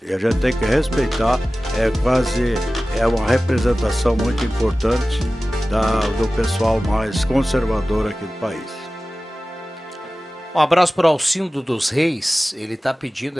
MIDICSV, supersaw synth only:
0, 0, Header, 1, 2, 480
1, 0, Start_track
1, 0, Key_signature, -1, "major"
1, 0, Tempo, 408163
1, 370, Time_signature, 4, 2, 24, 8
1, 15339, End_track
2, 0, Start_track
2, 0, Title_t, "Supersaw synth"
2, 0, Program_c, 0, 81
2, 368, Note_on_c, 0, 65, 81
2, 368, Note_on_c, 0, 69, 76
2, 369, Note_on_c, 0, 72, 74
2, 369, Note_on_c, 0, 76, 76
2, 369, Note_on_c, 0, 81, 89
2, 707, Note_off_c, 0, 65, 0
2, 707, Note_off_c, 0, 69, 0
2, 707, Note_off_c, 0, 81, 0
2, 708, Note_off_c, 0, 72, 0
2, 708, Note_off_c, 0, 76, 0
2, 737, Note_on_c, 0, 72, 84
2, 737, Note_on_c, 0, 81, 101
2, 738, Note_on_c, 0, 69, 82
2, 738, Note_on_c, 0, 76, 81
2, 739, Note_on_c, 0, 65, 89
2, 859, Note_off_c, 0, 69, 0
2, 859, Note_off_c, 0, 72, 0
2, 859, Note_off_c, 0, 76, 0
2, 859, Note_off_c, 0, 81, 0
2, 860, Note_off_c, 0, 65, 0
2, 1087, Note_on_c, 0, 69, 71
2, 1087, Note_on_c, 0, 76, 71
2, 1088, Note_on_c, 0, 65, 81
2, 1088, Note_on_c, 0, 72, 69
2, 1088, Note_on_c, 0, 81, 85
2, 1225, Note_off_c, 0, 69, 0
2, 1225, Note_off_c, 0, 76, 0
2, 1226, Note_off_c, 0, 65, 0
2, 1226, Note_off_c, 0, 72, 0
2, 1226, Note_off_c, 0, 81, 0
2, 1456, Note_on_c, 0, 69, 77
2, 1457, Note_on_c, 0, 65, 82
2, 1457, Note_on_c, 0, 72, 75
2, 1457, Note_on_c, 0, 76, 76
2, 1457, Note_on_c, 0, 81, 93
2, 1907, Note_off_c, 0, 65, 0
2, 1907, Note_off_c, 0, 69, 0
2, 1907, Note_off_c, 0, 72, 0
2, 1907, Note_off_c, 0, 76, 0
2, 1907, Note_off_c, 0, 81, 0
2, 1936, Note_on_c, 0, 65, 76
2, 1936, Note_on_c, 0, 72, 70
2, 1936, Note_on_c, 0, 76, 70
2, 1936, Note_on_c, 0, 79, 85
2, 1937, Note_on_c, 0, 69, 69
2, 2058, Note_off_c, 0, 65, 0
2, 2058, Note_off_c, 0, 69, 0
2, 2058, Note_off_c, 0, 72, 0
2, 2058, Note_off_c, 0, 76, 0
2, 2058, Note_off_c, 0, 79, 0
2, 2289, Note_on_c, 0, 65, 82
2, 2289, Note_on_c, 0, 72, 76
2, 2289, Note_on_c, 0, 76, 78
2, 2290, Note_on_c, 0, 69, 77
2, 2290, Note_on_c, 0, 81, 89
2, 2628, Note_off_c, 0, 65, 0
2, 2628, Note_off_c, 0, 69, 0
2, 2628, Note_off_c, 0, 72, 0
2, 2628, Note_off_c, 0, 76, 0
2, 2628, Note_off_c, 0, 81, 0
2, 2656, Note_on_c, 0, 65, 90
2, 2656, Note_on_c, 0, 69, 81
2, 2656, Note_on_c, 0, 72, 83
2, 2656, Note_on_c, 0, 81, 100
2, 2657, Note_on_c, 0, 76, 82
2, 2778, Note_off_c, 0, 65, 0
2, 2778, Note_off_c, 0, 69, 0
2, 2778, Note_off_c, 0, 72, 0
2, 2778, Note_off_c, 0, 81, 0
2, 2779, Note_off_c, 0, 76, 0
2, 3010, Note_on_c, 0, 69, 72
2, 3010, Note_on_c, 0, 76, 70
2, 3011, Note_on_c, 0, 65, 78
2, 3011, Note_on_c, 0, 72, 73
2, 3011, Note_on_c, 0, 81, 90
2, 3147, Note_off_c, 0, 65, 0
2, 3147, Note_off_c, 0, 69, 0
2, 3147, Note_off_c, 0, 72, 0
2, 3147, Note_off_c, 0, 76, 0
2, 3147, Note_off_c, 0, 81, 0
2, 3377, Note_on_c, 0, 81, 92
2, 3378, Note_on_c, 0, 65, 85
2, 3378, Note_on_c, 0, 69, 77
2, 3378, Note_on_c, 0, 72, 77
2, 3378, Note_on_c, 0, 76, 77
2, 3828, Note_off_c, 0, 65, 0
2, 3828, Note_off_c, 0, 69, 0
2, 3828, Note_off_c, 0, 72, 0
2, 3828, Note_off_c, 0, 76, 0
2, 3828, Note_off_c, 0, 81, 0
2, 3857, Note_on_c, 0, 69, 70
2, 3857, Note_on_c, 0, 72, 72
2, 3857, Note_on_c, 0, 76, 69
2, 3857, Note_on_c, 0, 79, 87
2, 3858, Note_on_c, 0, 65, 76
2, 3979, Note_off_c, 0, 65, 0
2, 3979, Note_off_c, 0, 69, 0
2, 3979, Note_off_c, 0, 72, 0
2, 3979, Note_off_c, 0, 76, 0
2, 3979, Note_off_c, 0, 79, 0
2, 4208, Note_on_c, 0, 67, 84
2, 4209, Note_on_c, 0, 70, 76
2, 4209, Note_on_c, 0, 74, 74
2, 4209, Note_on_c, 0, 77, 74
2, 4209, Note_on_c, 0, 82, 92
2, 4547, Note_off_c, 0, 67, 0
2, 4547, Note_off_c, 0, 77, 0
2, 4548, Note_off_c, 0, 70, 0
2, 4548, Note_off_c, 0, 74, 0
2, 4548, Note_off_c, 0, 82, 0
2, 4577, Note_on_c, 0, 74, 80
2, 4577, Note_on_c, 0, 82, 97
2, 4578, Note_on_c, 0, 67, 93
2, 4578, Note_on_c, 0, 70, 79
2, 4578, Note_on_c, 0, 77, 82
2, 4699, Note_off_c, 0, 67, 0
2, 4699, Note_off_c, 0, 70, 0
2, 4699, Note_off_c, 0, 74, 0
2, 4699, Note_off_c, 0, 77, 0
2, 4699, Note_off_c, 0, 82, 0
2, 4929, Note_on_c, 0, 67, 80
2, 4929, Note_on_c, 0, 77, 74
2, 4930, Note_on_c, 0, 70, 72
2, 4930, Note_on_c, 0, 74, 71
2, 4930, Note_on_c, 0, 82, 88
2, 5066, Note_off_c, 0, 67, 0
2, 5066, Note_off_c, 0, 77, 0
2, 5067, Note_off_c, 0, 70, 0
2, 5067, Note_off_c, 0, 74, 0
2, 5067, Note_off_c, 0, 82, 0
2, 5299, Note_on_c, 0, 70, 75
2, 5300, Note_on_c, 0, 67, 85
2, 5300, Note_on_c, 0, 77, 78
2, 5301, Note_on_c, 0, 74, 75
2, 5301, Note_on_c, 0, 82, 95
2, 5749, Note_off_c, 0, 67, 0
2, 5749, Note_off_c, 0, 70, 0
2, 5749, Note_off_c, 0, 74, 0
2, 5749, Note_off_c, 0, 77, 0
2, 5749, Note_off_c, 0, 82, 0
2, 5779, Note_on_c, 0, 67, 75
2, 5779, Note_on_c, 0, 70, 71
2, 5779, Note_on_c, 0, 79, 87
2, 5780, Note_on_c, 0, 74, 70
2, 5780, Note_on_c, 0, 77, 71
2, 5900, Note_off_c, 0, 67, 0
2, 5900, Note_off_c, 0, 70, 0
2, 5900, Note_off_c, 0, 74, 0
2, 5900, Note_off_c, 0, 77, 0
2, 5900, Note_off_c, 0, 79, 0
2, 6130, Note_on_c, 0, 70, 77
2, 6131, Note_on_c, 0, 67, 82
2, 6131, Note_on_c, 0, 74, 74
2, 6131, Note_on_c, 0, 77, 75
2, 6131, Note_on_c, 0, 81, 91
2, 6468, Note_off_c, 0, 67, 0
2, 6468, Note_off_c, 0, 70, 0
2, 6468, Note_off_c, 0, 77, 0
2, 6469, Note_off_c, 0, 74, 0
2, 6469, Note_off_c, 0, 81, 0
2, 6498, Note_on_c, 0, 81, 101
2, 6499, Note_on_c, 0, 67, 90
2, 6499, Note_on_c, 0, 70, 81
2, 6500, Note_on_c, 0, 74, 83
2, 6500, Note_on_c, 0, 77, 82
2, 6619, Note_off_c, 0, 81, 0
2, 6620, Note_off_c, 0, 67, 0
2, 6620, Note_off_c, 0, 70, 0
2, 6620, Note_off_c, 0, 74, 0
2, 6620, Note_off_c, 0, 77, 0
2, 6849, Note_on_c, 0, 70, 73
2, 6849, Note_on_c, 0, 77, 71
2, 6849, Note_on_c, 0, 81, 88
2, 6850, Note_on_c, 0, 67, 80
2, 6850, Note_on_c, 0, 74, 74
2, 6986, Note_off_c, 0, 70, 0
2, 6986, Note_off_c, 0, 77, 0
2, 6986, Note_off_c, 0, 81, 0
2, 6987, Note_off_c, 0, 67, 0
2, 6987, Note_off_c, 0, 74, 0
2, 7217, Note_on_c, 0, 67, 86
2, 7218, Note_on_c, 0, 70, 78
2, 7218, Note_on_c, 0, 74, 78
2, 7218, Note_on_c, 0, 77, 80
2, 7218, Note_on_c, 0, 81, 93
2, 7548, Note_off_c, 0, 67, 0
2, 7548, Note_off_c, 0, 70, 0
2, 7548, Note_off_c, 0, 74, 0
2, 7548, Note_off_c, 0, 77, 0
2, 7548, Note_off_c, 0, 81, 0
2, 7569, Note_on_c, 0, 77, 76
2, 7570, Note_on_c, 0, 67, 85
2, 7570, Note_on_c, 0, 70, 75
2, 7570, Note_on_c, 0, 74, 76
2, 7570, Note_on_c, 0, 79, 89
2, 7776, Note_off_c, 0, 77, 0
2, 7777, Note_off_c, 0, 67, 0
2, 7777, Note_off_c, 0, 70, 0
2, 7777, Note_off_c, 0, 74, 0
2, 7777, Note_off_c, 0, 79, 0
2, 7810, Note_on_c, 0, 67, 79
2, 7810, Note_on_c, 0, 77, 75
2, 7811, Note_on_c, 0, 70, 73
2, 7811, Note_on_c, 0, 74, 74
2, 7811, Note_on_c, 0, 84, 91
2, 8024, Note_off_c, 0, 67, 0
2, 8024, Note_off_c, 0, 70, 0
2, 8024, Note_off_c, 0, 74, 0
2, 8024, Note_off_c, 0, 77, 0
2, 8024, Note_off_c, 0, 84, 0
2, 8049, Note_on_c, 0, 69, 81
2, 8049, Note_on_c, 0, 81, 95
2, 8050, Note_on_c, 0, 65, 88
2, 8050, Note_on_c, 0, 72, 82
2, 8050, Note_on_c, 0, 76, 81
2, 8190, Note_off_c, 0, 69, 0
2, 8190, Note_off_c, 0, 72, 0
2, 8190, Note_off_c, 0, 81, 0
2, 8191, Note_off_c, 0, 65, 0
2, 8191, Note_off_c, 0, 76, 0
2, 8421, Note_on_c, 0, 65, 85
2, 8421, Note_on_c, 0, 72, 78
2, 8421, Note_on_c, 0, 81, 97
2, 8422, Note_on_c, 0, 69, 81
2, 8422, Note_on_c, 0, 76, 80
2, 12513, Note_off_c, 0, 65, 0
2, 12513, Note_off_c, 0, 72, 0
2, 12513, Note_off_c, 0, 81, 0
2, 12514, Note_off_c, 0, 69, 0
2, 12514, Note_off_c, 0, 76, 0
2, 15339, End_track
0, 0, End_of_file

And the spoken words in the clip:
E a gente tem que respeitar, é quase é uma representação muito importante da, do pessoal mais conservador aqui no país. Um abraço para o Alcindo dos Reis. Ele está pedindo,